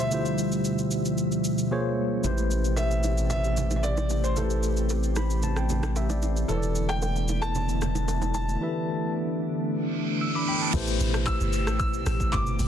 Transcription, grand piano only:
0.00 0.48 E5 medium
2.76 3.28 E5 loud
3.30 3.75 E5 loud
3.76 3.83 E5 medium
3.83 4.25 D5 medium
4.24 4.37 C5 medium
4.36 4.86 A4 medium
6.48 6.90 A4 medium
6.89 7.44 G5 loud
7.42 8.33 A5 loud
8.34 9.10 A5 medium
11.27 11.78 E6 loud
11.80 12.34 E6 loud
12.32 12.67 D6 loud

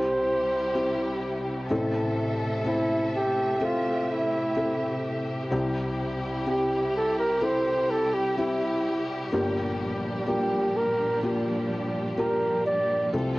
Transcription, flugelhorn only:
0.00 1.19 C5 medium
2.68 3.11 E4 medium
3.16 3.59 G4 medium
3.64 4.13 F4 medium
4.12 5.05 E4 medium
6.49 6.92 G4 medium
6.97 7.18 A4 medium
7.19 7.45 A#4 medium
7.44 7.92 C5 medium
7.90 8.15 A4 medium
8.14 8.37 G4 medium
8.38 9.05 E4 medium
10.28 10.78 G4 medium
10.76 11.23 A#4 medium
12.19 12.63 A#4 medium
12.66 13.10 D5 medium

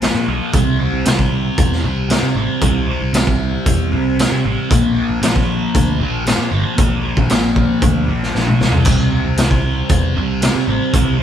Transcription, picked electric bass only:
0.15 0.26 A#2 medium
0.28 0.39 B1 loud
0.54 0.87 C2 loud
0.93 1.04 C2 medium
1.06 1.49 C2 medium
1.58 1.85 E2 medium
1.84 2.17 C2 medium
2.23 2.34 C3 medium
2.35 2.47 A1 medium
2.62 2.95 C2 loud
3.01 3.12 C2 medium
3.13 3.57 C2 medium
3.66 3.93 E2 medium
3.92 4.25 C2 medium
4.32 4.43 C3 medium
4.46 4.56 A1 loud
4.71 5.03 A#1 loud
5.09 5.20 A#1 medium
5.22 5.65 A#1 loud
5.75 6.02 D2 medium
6.01 6.33 A#1 medium
6.38 6.50 A#2 medium
6.52 6.63 G1 loud
6.79 7.11 A#1 loud
7.17 7.28 A#1 medium
7.31 7.74 A#1 loud
7.82 8.11 D2 medium
8.09 8.31 A#1 medium
8.35 8.58 A#1 medium
8.60 8.84 C2 medium
8.86 9.19 C2 loud
9.25 9.36 C2 medium
9.38 9.82 C2 loud
9.90 10.18 E2 medium
10.17 10.49 C2 loud
10.55 10.66 C3 medium
10.68 10.79 A1 loud
10.93 11.23 C2 loud

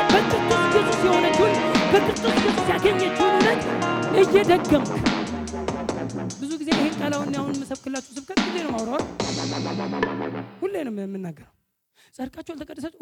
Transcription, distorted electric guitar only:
0.00 1.21 D#4 medium
0.00 1.21 A#4 medium
0.00 1.21 D#5 loud
1.24 2.05 D#4 medium
1.24 2.05 A#4 medium
1.24 2.05 D#5 loud
2.37 2.44 D#4 medium
2.37 2.44 A#4 medium
2.37 2.44 D#5 loud
2.89 4.44 D#4 medium
2.89 4.44 A#4 medium
2.89 4.44 D#5 medium

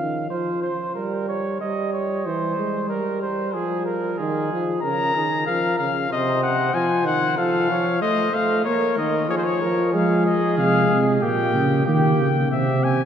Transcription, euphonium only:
0.00 0.30 D#3 medium
0.31 0.72 F3 medium
0.96 1.57 G3 medium
1.61 2.27 G3 medium
2.26 2.57 E3 medium
2.58 2.91 G#3 medium
2.89 3.56 G3 medium
3.54 4.19 F3 medium
4.20 4.51 D#3 medium
4.52 4.83 F3 medium
4.83 5.14 C#3 medium
5.15 5.47 D#3 medium
5.47 5.78 F3 medium
5.79 6.10 C#3 medium
6.11 6.73 C3 medium
6.74 7.06 F3 medium
7.05 7.37 D#3 medium
7.38 7.69 F3 medium
7.70 8.03 F3 medium
8.02 8.32 A3 medium
8.33 8.65 A3 medium
8.66 8.99 A#3 medium
8.97 9.30 D#3 medium
9.29 9.61 F3 medium
9.62 9.96 F3 medium
9.94 10.36 G#3 medium
10.58 11.24 G#3 medium
11.23 11.86 A#3 medium
11.87 12.50 A#3 medium
12.52 13.05 C4 medium

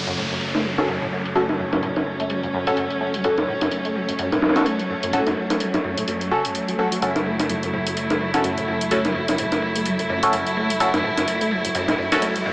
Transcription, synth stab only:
0.78 0.87 C#4 medium
0.78 0.87 F#4 medium
0.78 0.87 A4 loud
1.35 1.43 C#4 medium
1.35 1.43 F#4 medium
1.35 1.43 A4 medium
2.67 2.76 C#4 medium
2.67 2.76 F#4 medium
2.67 2.76 A4 loud
3.24 3.32 C#4 medium
3.24 3.32 F#4 medium
3.24 3.32 A4 medium
4.56 4.65 C#4 medium
4.56 4.65 F#4 medium
4.56 4.65 A4 loud
5.13 5.21 C#4 medium
5.13 5.21 F#4 medium
5.13 5.21 A4 medium
6.31 6.43 C#4 medium
6.31 6.43 F#4 medium
6.31 6.43 A4 loud
6.79 6.86 C#4 medium
6.79 6.86 F#4 medium
6.79 6.86 A4 medium
7.02 7.10 C#4 medium
7.02 7.10 F#4 medium
7.02 7.10 A4 medium
8.34 8.43 C#4 medium
8.34 8.43 F#4 medium
8.34 8.43 A4 loud
8.91 8.99 C#4 medium
8.91 8.99 F#4 medium
8.91 8.99 A4 medium
10.23 10.32 C#4 medium
10.23 10.32 F#4 medium
10.23 10.32 A4 medium
10.80 10.88 C#4 medium
10.80 10.88 F#4 medium
10.80 10.88 A4 medium
12.12 12.21 C#4 medium
12.12 12.21 F#4 medium
12.12 12.21 A4 medium

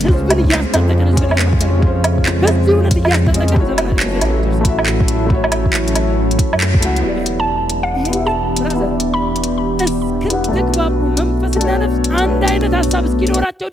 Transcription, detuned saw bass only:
0.08 0.64 C#2 medium
0.74 2.47 F2 medium
2.48 3.58 F2 loud
3.56 4.20 F#1 loud
4.21 5.94 A1 loud
5.95 6.38 A1 loud
6.53 6.84 F#2 medium
6.82 7.03 C#2 medium
7.04 10.50 E1 medium
10.52 13.45 B1 medium

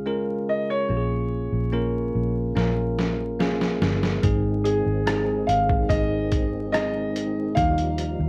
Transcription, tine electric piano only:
0.00 0.05 G#3 medium
0.00 0.06 C#4 medium
0.00 0.06 F4 medium
0.00 0.92 G#4 medium
0.05 0.85 G#3 medium
0.05 0.86 C#4 medium
0.05 0.86 F4 medium
0.05 0.86 A#4 medium
0.89 2.11 A#2 soft
0.89 1.69 A#3 medium
0.89 1.69 C#4 medium
0.89 1.69 F4 soft
0.89 0.97 G4 soft
0.97 1.73 G#4 medium
1.72 2.52 A#3 medium
1.72 2.52 C#4 medium
1.72 2.52 F4 medium
1.72 2.53 A#4 medium
2.56 3.35 A#3 medium
2.56 3.36 C#4 medium
2.56 3.36 F4 medium
2.56 3.36 A#4 medium
3.39 4.19 A#3 medium
3.39 4.19 C#4 medium
3.39 4.19 F4 medium
3.39 4.20 G#4 medium
4.22 5.44 G#2 medium
4.22 5.02 G#3 medium
4.22 5.02 C4 medium
4.22 5.03 D#4 medium
4.22 5.03 G#4 medium
5.06 5.86 G#3 medium
5.06 5.86 C4 medium
5.06 5.86 D#4 medium
5.06 5.14 G4 medium
5.14 5.89 G#4 medium
5.89 6.69 G#3 medium
5.89 6.69 C4 medium
5.89 6.69 D#4 medium
5.89 6.69 G#4 medium
6.72 7.52 G#3 medium
6.72 7.52 C4 medium
6.72 7.53 D#4 medium
6.72 7.53 G#4 medium
7.56 8.28 D#3 medium
7.56 8.28 A#3 medium
7.56 8.28 D#4 medium
7.56 8.28 F4 medium
7.56 8.28 G4 medium

